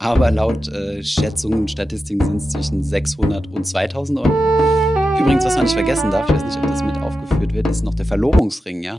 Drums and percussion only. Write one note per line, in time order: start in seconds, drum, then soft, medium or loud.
0.15 frame drum medium
0.15 tombak dum medium
0.49 frame drum medium
1.17 tombak dum medium
1.17 frame drum medium
1.52 tombak tek soft
1.52 frame drum medium
2.20 tombak dum medium
2.20 frame drum medium
2.55 tombak tek soft
2.55 frame drum soft
3.22 tombak dum medium
3.22 frame drum medium
3.56 frame drum medium
4.25 frame drum medium
4.59 frame drum medium
5.27 frame drum medium
5.61 frame drum medium
6.29 frame drum medium
6.63 frame drum medium
7.31 frame drum medium
7.65 frame drum medium
8.33 frame drum medium